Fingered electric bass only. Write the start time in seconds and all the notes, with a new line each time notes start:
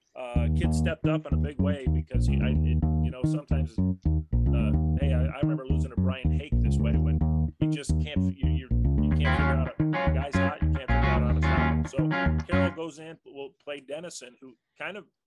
0.36 D#2
0.63 D#2
0.91 muted fingered electric bass stroke
1.04 D#3
1.32 D#2
1.59 F#2
1.86 D#2
2.14 A#1
2.28 C#2
2.42 D2
2.55 D#2
2.82 D#2
3.10 muted fingered electric bass stroke
3.24 D#3
3.51 D#2
3.78 F#2
4.05 D#2
4.33 A#1
4.46 C#2
4.60 D2
4.74 D#2
5.01 D#2
5.29 muted fingered electric bass stroke
5.43 D#3
5.70 D#2
5.97 F#2
6.25 D#2
6.52 A#1
6.65 C#2
6.79 D2
6.93 D#2
7.21 D#2
7.48 muted fingered electric bass stroke
7.62 D#3
7.89 D#2
8.16 F#2
8.43 D#2
8.71 A#1
8.84 C#2
8.98 D2
9.11 D#2
9.39 D#2
9.66 muted fingered electric bass stroke
9.80 D#3
10.07 D#2
10.34 F#2
10.62 D#2
10.89 A#1
11.03 C#2
11.16 D2
11.30 D#2
11.57 D#2
11.85 muted fingered electric bass stroke
11.98 D#3
12.26 D#2
12.53 F#2